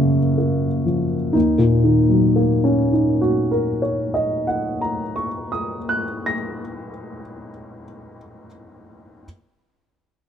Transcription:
Already playing: F#2 C#3 F3 A#3 F#4
0.38 A#3
0.86 F3
1.33 D#2 D#4
1.58 A#2
1.84 D#3
2.09 F#3
2.36 A#3
2.64 C#4
2.93 D#4
3.21 F#4
3.51 A#4
3.82 C#5
4.14 D#5
4.47 F#5
4.81 A#5
5.16 C#6
5.52 D#6
5.89 F#6
6.26 A#6

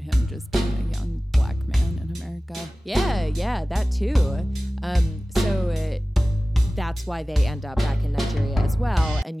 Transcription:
Already playing: D#2
0.12 kick, closed hi-hat
0.53 G1, snare, closed hi-hat
0.94 closed hi-hat
1.34 C2, kick, closed hi-hat
1.74 D2, kick, closed hi-hat
2.15 closed hi-hat
2.55 snare, closed hi-hat
2.95 G1, snare, closed hi-hat
3.35 closed hi-hat
3.75 B1, closed hi-hat
4.15 C2, kick, closed hi-hat
4.55 closed hi-hat
4.95 kick, closed hi-hat
5.35 G1, snare, closed hi-hat
5.76 closed hi-hat
6.16 G#1, kick, closed hi-hat
6.56 A#1, kick, closed hi-hat
6.97 closed hi-hat
7.36 kick, closed hi-hat
7.77 G#1, snare
8.18 snare
8.37 mid tom
8.56 G#1, floor tom
8.97 A#1, kick, crash

